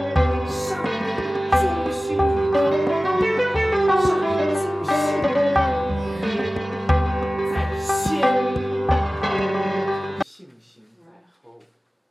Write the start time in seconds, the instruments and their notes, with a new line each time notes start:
Already playing: tanpura G2 D3 G3, sitar C#4
0.00 sitar G4
0.16 sitar B3, tabla na, tabla ge
0.47 tanpura D3, sitar G4, tabla te
0.67 sitar G4
0.84 sitar A3, tabla te
1.01 tanpura G3, sitar G4, tabla te
1.18 sitar G4, tabla ke
1.35 sitar G4, tabla te
1.52 tanpura G3, sitar B3, tabla na, tabla ge
1.69 sitar G4
1.86 sitar G4, tabla te
2.10 tanpura G2
2.19 sitar G4, tabla tin, tabla ge
2.37 sitar G4
2.53 sitar C#4, tabla na
2.64 tanpura D3
2.72 sitar D4
2.87 sitar E4, tabla te
3.04 sitar F#4, tabla te
3.19 tanpura G3, sitar A4, tabla ke
3.37 sitar B4, tabla te
3.54 sitar A4, tabla tin, tabla ge
3.72 tanpura G3, sitar G4
3.88 sitar F#4, tabla na
4.05 sitar G4, tabla ke
4.21 sitar E4, tabla tin
4.28 tanpura G2
4.39 sitar D4
4.55 tabla na
4.81 tanpura D3
4.88 sitar D4, tabla na
5.05 sitar G4
5.22 sitar C#4, tabla ke
5.28 sitar B3
5.35 tanpura G3, sitar C#4
5.39 tabla te
5.56 sitar B3, tabla na, tabla ge
5.72 sitar G4
5.89 tanpura G3, sitar G4, tabla ge
6.06 sitar G4
6.23 sitar A3, tabla te
6.39 tanpura G2, sitar G4, tabla te
6.56 tabla ke
6.72 sitar G4, tabla te
6.89 sitar B3, tabla na, tabla ge
6.97 tanpura D3
7.06 sitar G4
7.22 sitar G4, tabla te
7.38 sitar G4
7.51 tanpura G3
7.55 sitar G4, tabla tin, tabla ge
7.72 sitar G4
7.89 sitar G4, tabla na
8.05 tanpura G3, sitar G4, tabla ke
8.22 sitar B3, tabla na
8.39 sitar G4
8.56 tanpura G2, sitar G4, tabla ke
8.72 sitar G4
8.89 sitar G3, tabla tin, tabla ge
9.06 sitar G4
9.12 tanpura D3
9.22 sitar F#3, tabla na
9.38 sitar G4, tabla ke
9.54 sitar G4, tabla tin
9.65 tanpura G3
9.71 sitar G4
9.87 sitar G4, tabla na
10.04 sitar G4
10.18 tanpura G3